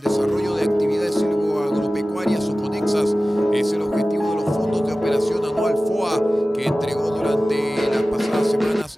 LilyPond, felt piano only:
<<
  \new Staff \with { instrumentName = "Felt piano" } { \time 4/4 \key cis \minor \tempo 4 = 109 << { r1 | r2. e''8 gis''8 | r1 | r2. fis''4 | } \\ { <gis dis' e' cis''>4 <gis dis' e' gis'>4 <gis dis' e' cis''>4 <gis dis' e' cis''>4 | <gis dis' e' cis''>4 <gis dis' e' gis'>4 <gis dis' e' cis''>4 <gis dis' e' cis''>4 | <a e' gis' cis''>4 <a e' gis' cis''>4 <a e' gis' e''>4 <a e' gis' b'>4 | <a e' gis' cis''>4 <a e' gis' cis''>4 <a e' gis' cis''>4 <a e' gis' cis''>4 | } >> }
  \new Staff \with { instrumentName = "Felt piano" } { \clef bass \time 4/4 \key cis \minor <cis, gis,>1 | <cis, gis,>1 | <a,, e,>1 | <a,, e,>1 | }
>>